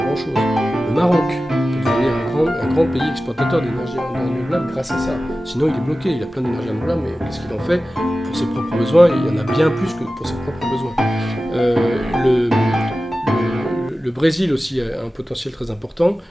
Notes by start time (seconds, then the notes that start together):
Already playing: G5
0.00 F3 C4 F4 G4
0.36 A2 C4 A4 A5
0.57 G4 G5
0.72 A#2 D4
0.96 A4 A5
1.12 D3 F4 C5 A5 C6
1.49 C3 E4
1.85 A#1 A#2 D5 A#5 D6
2.25 F3 A#3 F4
2.46 F5 F6
2.62 F1 F2
3.00 F3 A#3 F4 G5 G6
3.38 C2 C3 F5 C6 F6
3.77 F3 A3 F4
3.98 C5 G5 C6
4.14 C2 C3
4.51 G3 A#3 E4 E5 E6
4.89 F1 F2 F5 C6 F6
5.28 F3 A3 F4
5.68 C2 C3
6.05 F3 A3 F4
6.44 F1 F2
6.81 E1 E2
7.20 D1 D2
7.58 E1 E2
7.96 F2 A3 C6
8.33 G2 A#3
8.56 D6
8.72 A2 C4
9.09 C3 D#4 D#6
9.48 A#1 A#2 D6
9.85 F3 A#3 F4
10.07 C6
10.24 F1 F2
10.61 F3 A#3 F4 A#5
10.98 A1 A2 G5
11.36 F3 C4 F4
11.58 F5
11.76 A1 A2
12.14 F3 C4 F4 G5
12.51 A1 A2 A5
12.74 G5
12.90 F3 C4 F4
13.12 A5
13.27 A1 A2 C6
13.65 F3 C4 F4